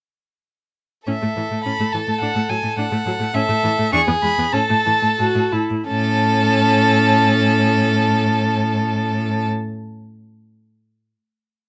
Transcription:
1.07 A2 C#4 A4 E5
1.22 A2 A3
1.36 A2 E3
1.51 A2 A3
1.63 A2 C#4 B5
1.79 A2 A3
1.92 A2 E3 A5
2.07 A2 A3
2.20 A2 D4 F#5
2.35 A2 A3
2.49 A2 F#3 G#5
2.63 A2 A3
2.76 A2 D4 F#5
2.91 A2 A3
3.05 A2 F#3
3.19 A2 A3
3.34 A2 C#4 A4 E5
3.48 A2 A3
3.63 A2 E3
3.78 A2 A3
3.92 E2 D4 G#4 C#6
4.07 E2 B3
4.22 E2 G#3 B5
4.38 E2 B3
4.53 A2 C#4 A4 A5
4.69 A2 A3
4.86 A2 E3
5.01 A2 A3
5.19 A2 F#4
5.35 A2
5.52 A2 E4
5.70 A2
5.87 A2 C#4 A4 A5

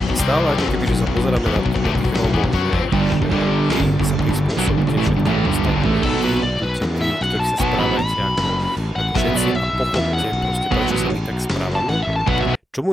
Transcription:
Already playing: B3 F#4 C#5
0.00 B1, kick
0.09 B1 B2 F#3, kick
0.19 C2 C3 G3 C4 G4 D5, kick, crash
0.58 F2 F3 B3 C4 F#4 C#5, snare, crash
0.67 B1 B2 F#3, kick
0.79 snare
0.87 B1 B2 F#3, kick
0.98 crash
1.07 B1 B2 F#3, kick
1.17 B1 B2 F#3, kick
1.37 kick, crash
1.46 E2 E3 B3, kick
1.55 B1 B2 F#3, kick
1.65 B1 B2 F#3, kick
1.74 B1 B2 F#3, kick, crash
1.84 D2 D3 A3, kick
1.95 B1 B2 F#3, kick
2.04 B1 B2 F#3, kick
2.13 B1 B2 F#3, snare, crash
2.24 B1 B2 F#3, kick
2.33 E2 E3 B3, kick
2.44 B1 B2 F#3, kick
2.53 F#2 F#3 C#4 F#4, kick, crash
2.73 F2 F3 C4, kick
2.81 muted fingered electric bass stroke, muted distorted electric guitar stroke
2.92 G1 G2 D3 G3 D4 A4, kick, crash
3.12 G1 G2 D3, kick
3.22 G1 G2 D3, kick
3.31 G1 G2 D3 G3, kick, crash
3.70 C#2 C#3 G#3, snare, crash
3.80 G1 G2 D3, kick
4.00 G1 G2 D3, kick
4.09 crash
4.19 G1 G2 D3, kick
4.29 G1 G2 D3, kick
4.49 snare
4.58 B1 B2 F#3
4.67 G1 G2 D3, kick
4.78 G1 G2 D3
4.87 G1 G2 D3, high tom
4.97 A1 A2 E3
5.06 G1 G2 D3, kick
5.16 G1 G2 D3
5.26 A1 A2 E3 A3, mid tom
5.44 G1 G2 D3 G3, mid tom
5.65 G1 G2 D3, floor tom
5.75 G1 G2 D3
5.84 A1 A2 E3 A3, floor tom
6.03 B1 B2 F#3 B3 A4, kick, crash
6.23 B1 B2 F#3 B3 B4
6.42 B1 D5, crash
6.62 B1 B4
6.81 E2, snare, crash
7.01 E5, snare
7.21 B1 F#5, crash
7.39 A5
7.59 B1 B2 F#3 B3 A5, kick, crash
7.78 A1 B2 F#3 B3 B5
7.98 A1 B5, crash
8.18 B1
8.37 F#1, snare, crash
8.58 snare
8.77 A1, crash
8.96 A1 F#5
9.15 B1 B2 F#3 B3 E5, kick, crash
9.34 B1 B2 F#3 B3 D5
9.54 B1 E5, crash
9.73 B1
9.93 E2 E5, snare, crash
10.13 F#5
10.32 B1, crash
10.71 B1 B2 F#3 B3, kick, crash
10.90 A1 B2 F#3 B3
11.10 A1, crash
11.30 B1
11.49 F#1, snare, crash
11.70 snare
11.75 A5
11.88 A1 F#5, crash
12.03 E5
12.07 A1
12.16 A5
12.27 B1 B2 F#3 B3 F#4 D5 F#5, kick, crash
12.41 E5
12.46 B1 B2 F#3 B3

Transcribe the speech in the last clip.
stále ako keby, že sa pozeráme na, na tých Rómov, že, že vy sa prispôsobte všetkým ostatným, vy buďte tí, ktorí sa správajte ako, ako všetci a pochopte proste, prečo sa my tak správame. Čomu